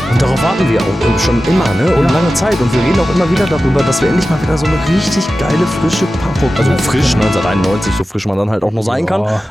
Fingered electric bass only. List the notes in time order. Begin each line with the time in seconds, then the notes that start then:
Already playing: F#1
0.16 F#2
0.38 A1
0.58 A1
1.23 E1
1.34 C#2
1.44 E1
1.55 G#1
2.07 A1
2.29 F#1
2.50 G#1
2.72 F#1
2.95 F#1
3.04 F#1
3.25 F#1
3.59 F#2
3.78 A1
4.00 A1
4.65 E1
4.75 C#2
4.86 E1
4.96 G#1
5.49 A1
5.71 F#1
5.93 A2
6.14 G#1
6.35 F#1
6.47 F#1
6.68 F#1
7.00 E2
7.21 A1
7.43 A1